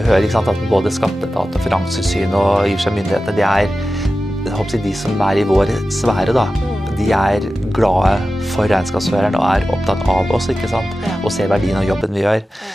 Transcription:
<<
  \new Staff \with { instrumentName = "Lead electric guitar" } { \time 4/4 \key f \major \tempo 4 = 60 <c' c''>4. <e' e''>8 <f' f''>8 <f' f''>8 <e' e''>8 <d' d''>8~ | <d' d''>8 <f' f''>8 <g' g''>2~ <g' g''>8 r8 | <c' c''>4. <e' e''>8 <f' f''>8 <f' f''>8 <e' e''>8 <d' d''>8 | }
  \new Staff \with { instrumentName = "Tine electric piano" } { \time 4/4 \key f \major <c' f' a'>4 <f c' c''>4 <c' f' a'>4 <f c' g'>4 | <bes d' g'>4 <bes d' e' f'>4 <bes d' f'>4 <bes d' g'>4 | <a c' f'>4 <f a c'>4 <a c' f'>4 <f a c'>4 | }
  \new Staff \with { instrumentName = "Tine electric piano" } { \clef bass \time 4/4 \key f \major c4. r2 r8 | <g, d>4. r2 r8 | c4. r2 r8 | }
  \new Staff \with { instrumentName = "Fingered electric bass" } { \clef bass \time 4/4 \key f \major f,4. f,8 f,4. f,,8 | g,,4. g,,4 d,4 g,,8 | f,,4. f,,8 f,,4. a,,8 | }
  \new DrumStaff \with { instrumentName = "Drums" } \drummode { \time 4/4 <cymc bd>8 cymr8 <cymr sn>8 <bd cymr>8 <bd cymr>8 cymr8 <cymr sn>8 cymr8 | <bd cymr>8 cymr8 <cymr sn>8 <bd cymr>8 cymr8 <bd cymr>8 <cymr sn>8 cymr8 | <bd cymr>8 cymr8 <cymr sn>8 <bd cymr>8 <bd cymr>8 cymr8 <cymr sn>8 cymr8 | }
>>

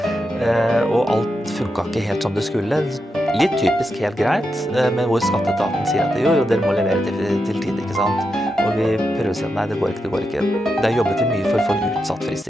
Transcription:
<<
  \new Staff \with { instrumentName = "Grand piano" } { \time 4/4 \key c \minor \tempo 4 = 116 ees''8. d''16 c''16 d''16 bes'16 g'16 aes'4. r8 | r2 d''16 f''16 g''16 e''16 f''8 r8 | r2 b''16 d''16 f''16 aes''16 g''16 fis''16 f''16 ees''16 | e''16 g'16 b'16 d''16 e''16 b'16 r4. r16 c'''16 a''16 g''16 |
aes''16 g''16 f''16 ees''16 <c'' des''>4 r2 | r16 bes'16 ees''16 g''16 aes''16 f''16 e''16 ees''16 d''16 f''16 aes''16 fis''16 g''8 r8 | }
  \new Staff \with { instrumentName = "Nylon-string guitar" } { \time 4/4 \key c \minor << { <ees aes c'>8 <ees aes c'>8. <ees aes c'>8. <f aes d'>8. <f aes d'>8. <f aes d'>16 r16 | <bes d' g'>16 r16 <bes d' g'>8. <bes d' g'>8. <bes d' g'>8. <bes d' g'>8. <bes d' g'>16 r16 | <c' f' a'>8 <c' f' a'>8. <c' f' a'>8. <f b d'>8 r16 <f b d'>8. <f b d'>8 | <g b e'>16 r16 <g b e'>8 r16 <g b e'>8. <g b e'>8 <g b e'>16 <g b e'>8. <g b e'>8 |
<aes des' f'>16 r16 <aes des' f'>8 r16 <aes des' f'>8. <bes des' g'>8. <bes des' g'>8. <bes des' g'>16 r16 | <c' ees' g'>16 r16 <c' ees' g'>8 r16 <c' ees' g'>8. <c' ees' g'>16 r16 <c' ees' g'>16 <c' ees' g'>8. <c' ees' g'>16 r16 | } \\ { f,4 c4 bes,4 f,4 | ees4 bes,4 ees4 bes,4 | d4 a,4 g,4 d4 | c4 g,4 c4 g,4 |
bes,4 f,4 ees4 bes,4 | aes4 ees4 aes4 ees4 | } >> }
>>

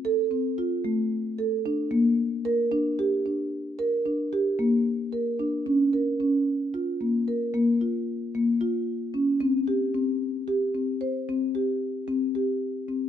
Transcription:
\new Staff \with { instrumentName = "Marimba" } { \time 7/8 \key bes \lydian \tempo 4 = 112 a'8 c'8 f'8 a4 a'8 d'8 | bes4 bes'8 d'8 g'8 d'4 | bes'8 d'8 g'8 bes4 bes'8 d'8 | des'8 bes'8 des'4 f'8 bes8 bes'8 |
bes8 f'4 bes8 f'4 des'8 | c'8 g'8 c'4 g'8 c'8 c''8 | c'8 g'4 c'8 g'4 c'8 | }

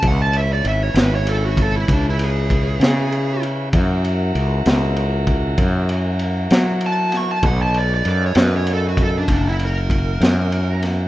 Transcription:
<<
  \new Staff \with { instrumentName = "Lead electric guitar" } { \time 12/8 \key fis \mixolydian \tempo 4. = 65 fis''16 a''16 e''16 d''16 e''16 cis''16 b'16 cis''16 a'16 fis'16 a'16 e'16 d'16 e'16 gis'2 r8 | r1 r4 a''8 cis'''16 a''16 | fis''16 a''16 d''16 d''16 d''16 cis''16 b'16 cis''16 a'16 fis'16 a'16 d'16 d'16 e'16 ais'2 r8 | }
  \new Staff \with { instrumentName = "Tonewheel organ" } { \time 12/8 \key fis \mixolydian <cis' e' b'>1. | <e' fis' ais'>1. | <dis' a' b'>2. <e' fis' ais'>2. | }
  \new Staff \with { instrumentName = "Fretless electric bass" } { \clef bass \time 12/8 \key fis \mixolydian cis,4 gis,,8 gis,,4. cis,4. cis4. | fis,4 cis,8 cis,4. fis,4. fis4. | b,,4 fis,8 fis,4. fis,,4. fis,4. | }
  \new DrumStaff \with { instrumentName = "Drums" } \drummode { \time 12/8 <bd cymr>8 cymr8 cymr8 <cymr sn>8 cymr8 <bd cymr>8 <bd cymr>8 cymr8 <bd cymr>8 <cymr sn>8 cymr8 cymr8 | <bd cymr>8 cymr8 cymr8 <cymr sn>8 cymr8 <bd cymr>8 <bd cymr>8 cymr8 cymr8 <cymr sn>8 cymr8 <cymr sn>8 | <bd cymr>8 cymr8 cymr8 <cymr sn>8 cymr8 <bd cymr>8 <bd cymr>8 cymr8 <bd cymr>8 <cymr sn>8 cymr8 <cymr sn>8 | }
>>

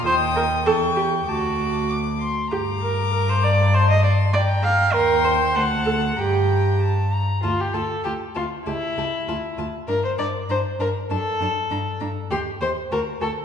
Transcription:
<<
  \new Staff \with { instrumentName = "Violin" } { \time 2/4 \key g \minor \tempo 4 = 98 ees'''4 cis'''4 | d'''4. r8 | d'''2 | c'''4 bes''4 |
c'''4 a''4 | bes''4. r8 | \key d \minor a''8 a''8 a''8 a''8 | a''8 a''8 a''8 a''8 |
bes''8 bes''8 bes''8 bes''8 | a''8 a''8 bes''8 bes''8 | \key c \dorian c'''8 c'''8 a''8 a''8 | }
  \new Staff \with { instrumentName = "Violin" } { \time 2/4 \key g \minor g''4 g''4 | a''4 d'''8 c'''8 | bes''2 | a''4 g''4 |
g''4 fis''4 | g''4 a''8 bes''8 | \key d \minor f'16 g'16 a'8 g'8 f'8 | e'4. r8 |
bes'16 c''16 d''8 c''8 bes'8 | a'4. r8 | \key c \dorian g'8 c''8 bes'8 a'8 | }
  \new Staff \with { instrumentName = "Viola" } { \time 2/4 \key g \minor c''8 bes'8 a'8 g'8 | fis'4 r4 | g'8 bes'8 bes'16 c''16 d''8 | c''16 ees''16 d''8 d''8 f''8 |
bes'8 c''8 c''8 a'8 | g'4 r4 | \key d \minor f'8 f'8 f'8 f'8 | g'8 g'8 f'8 f'8 |
d'8 d'8 d'8 d'8 | d'8 d'8 d'8 d'8 | \key c \dorian g'8 g'8 fis'8 fis'8 | }
  \new Staff \with { instrumentName = "Cello" } { \clef bass \time 2/4 \key g \minor ees,4 e,4 | d,4. r8 | g,2~ | g,2 |
ees,4 d,4 | g,4. r8 | \key d \minor d,8 d,8 d,8 d,8 | cis,8 cis,8 d,8 d,8 |
g,8 g,8 g,8 g,8 | fis,8 fis,8 g,8 g,8 | \key c \dorian ees,8 ees,8 d,8 d,8 | }
>>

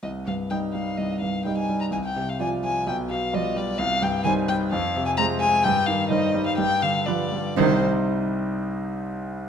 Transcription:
<<
  \new Staff \with { instrumentName = "Violin" } { \time 4/4 \key c \minor \tempo 4 = 127 ees''8 f''8 g''8 f''8 ees''8 f''8 g''16 aes''8 bes''16 | aes''16 g''8 f''16 aes''8 aes''8 g''8 f''8 ees''8 d''8 | f''8 g''8 aes''8 g''8 f''8. aes''16 bes''8 aes''8 | g''8 f''8 ees''8. f''16 g''8 f''8 d''4 |
c''8 r2. r8 | }
  \new Staff \with { instrumentName = "Grand piano" } { \clef bass \time 4/4 \key c \minor c,8 g,8 <g ees' ees''>8 g8 c,8 g,8 <g ees' ees''>8 g8 | c,8 c8 <f f' d''>8 f8 b,,8 b,8 <g f' d''>8 g8 | c,8 g,8 <g ees' c''>8 g8 f,8 c8 <aes f' c''>8 aes8 | g,8 ees8 <g ees' c''>8 g8 g,8 d8 <g f' b'>8 g8 |
<c, c g ees' c'' ees''>8 r2. r8 | }
  \new Staff \with { instrumentName = "Cello" } { \clef bass \time 4/4 \key c \minor r4 g4 r4 g4 | r4 f4 r4 f4 | r4 ees4 r4 aes4 | r4 ees4 r4 f4 |
ees8 r2. r8 | }
>>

